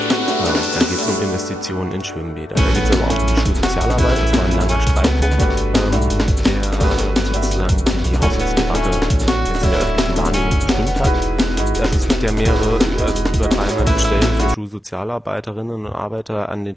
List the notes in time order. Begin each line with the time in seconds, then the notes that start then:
Already playing: G3 A3 D4 F#4 G4 A4 B4 F#5, riser
0.02 cabasa
0.10 F#4, snare, closed hi-hat, cabasa
0.20 snare
0.26 A3 D4 F#4 G4, snare, closed hi-hat
0.30 E5
0.43 A3 D4 F#4 G4, closed hi-hat, cabasa
0.48 B4
0.55 snare
0.63 kick, closed hi-hat
0.73 snare, cabasa
0.80 snare, closed hi-hat, cabasa
0.96 A3 D4 F#4 G4, closed hi-hat
1.01 E5
1.08 snare
2.55 A1 A3 C#4 E4 G#4, kick, closed hi-hat, crash, impact, cabasa
2.60 B4
2.67 snare
2.74 B3, closed hi-hat
2.92 snare, closed hi-hat, cabasa
3.02 snare
3.08 A3 C#4 E4 G#4, snare, closed hi-hat
3.13 E5
3.20 cabasa
3.28 closed hi-hat, cabasa
3.37 snare
3.45 E1, kick, closed hi-hat
3.55 snare, cabasa
3.63 F#4, snare, closed hi-hat, cabasa
3.81 A1, closed hi-hat, cabasa
3.90 snare, cabasa
3.96 A3 C#4 E4 G#4, kick, closed hi-hat, open hi-hat, cabasa
4.01 B4
4.08 snare
4.16 snare, closed hi-hat
4.33 snare, closed hi-hat, cabasa
4.44 snare
4.49 A3 C#4 E4 G#4, closed hi-hat
4.54 E5
4.61 snare, cabasa
4.69 C#4, closed hi-hat, cabasa
4.87 C#2, kick, closed hi-hat
4.96 cabasa
5.04 B3, snare, closed hi-hat, cabasa
5.14 snare
5.22 B3, closed hi-hat, cabasa
5.31 snare, cabasa
5.37 G1 A3 D4 F#4 G4, kick, closed hi-hat, cabasa
5.42 B4
5.49 snare
5.57 closed hi-hat
5.75 snare, closed hi-hat, cabasa
5.84 snare
5.90 B1 A3 D4 F#4 G4, snare, closed hi-hat
5.95 E5
6.02 cabasa
6.10 G1, closed hi-hat, cabasa
6.19 snare
6.28 kick, closed hi-hat
6.37 snare, cabasa
6.44 snare, closed hi-hat, cabasa
6.63 closed hi-hat, cabasa
6.73 snare, cabasa
6.78 A3 D4 F#4 G4, kick, closed hi-hat, open hi-hat, cabasa
6.83 B4
6.90 snare
6.97 snare, closed hi-hat
7.16 snare, closed hi-hat, cabasa
7.25 snare
7.31 A3 D4 F#4 G4, closed hi-hat
7.36 E5
7.43 snare, cabasa
7.51 closed hi-hat, cabasa
7.69 kick, closed hi-hat, cabasa
7.78 cabasa
7.86 G1, snare, closed hi-hat, cabasa
7.97 snare
8.04 B1, closed hi-hat, cabasa
8.14 snare, cabasa
8.20 D1 A3 C#4 D4 E4 F#4, kick, closed hi-hat, cabasa
8.24 C#5
8.31 snare
8.40 B3, closed hi-hat
8.57 snare, closed hi-hat, cabasa
8.66 snare
8.73 D3 A3 C#4 E4 F#4, snare, closed hi-hat
8.77 E5
8.84 cabasa
8.93 closed hi-hat, cabasa
9.01 snare
9.10 A1, kick, closed hi-hat
9.20 snare, cabasa
9.28 F#4, snare, closed hi-hat, cabasa
9.46 D1, closed hi-hat, cabasa
9.55 snare, cabasa
9.61 A3 D4 E4 F#4, kick, closed hi-hat, open hi-hat, cabasa
9.65 C#5
9.72 snare
9.80 snare, closed hi-hat
9.98 snare, closed hi-hat, cabasa
10.08 snare
10.14 D3 A3 E4 F#4, closed hi-hat
10.18 E5
10.25 snare, cabasa
10.34 C#4, closed hi-hat, cabasa
10.51 F#1, kick, closed hi-hat
10.61 cabasa
10.69 B3, snare, closed hi-hat, cabasa
10.79 snare
10.87 E1 B3, closed hi-hat, cabasa
10.96 snare, cabasa
11.02 G#3 D#4 E4 F#4, kick, closed hi-hat, cabasa
11.07 B4
11.14 snare
11.22 closed hi-hat
11.39 snare, closed hi-hat, cabasa
11.49 snare
11.55 G#1 G#3 D#4 E4 F#4, snare, closed hi-hat
11.59 D#5
11.67 cabasa
11.75 E1, closed hi-hat, cabasa
11.84 snare
11.92 kick, closed hi-hat
12.01 snare, cabasa
12.10 snare, closed hi-hat, cabasa
12.27 closed hi-hat, cabasa
12.37 snare, cabasa
12.43 G#3 D#4 E4 F#4, kick, closed hi-hat, open hi-hat, cabasa
12.48 B4
12.55 snare
12.63 closed hi-hat, cabasa
12.80 snare, closed hi-hat, cabasa
12.90 snare
12.96 G#3 D#4 E4 F#4, kick, closed hi-hat
13.01 D#5
13.08 snare, cabasa
13.16 closed hi-hat, cabasa
13.25 snare
13.34 kick, closed hi-hat, cabasa
13.42 G#3 D#4 E4 F#4 D#5, cabasa
13.51 snare, closed hi-hat, cabasa
13.60 snare, closed hi-hat
13.65 G#3 D#4, snare, closed hi-hat
13.69 E4 F#4 C#5, closed hi-hat, cabasa
13.78 B1, cabasa
13.84 A1 A3 C#4 E4 G#4 C#5, kick, closed hi-hat, crash, cabasa
13.89 B4
13.96 snare
14.04 E4, closed hi-hat
14.22 snare, closed hi-hat, cabasa
14.31 snare
14.37 A3 C#4 E4 F#4 G#4, snare, closed hi-hat
14.42 E5
14.49 cabasa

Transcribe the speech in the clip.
ähm, da geht es um Investitionen in Schwimmbäder. Da geht es aber auch um die Schulsozialarbeit. Das war ein langer Streitpunkt, ähm, der ähm, sozusagen die Haushaltsdebatte jetzt in der öffentlichen Wahrnehmung bestimmt hat. Also es gibt ja mehrere, also über 300 Stellen für Schulsozialarbeiterinnen und Arbeiter an den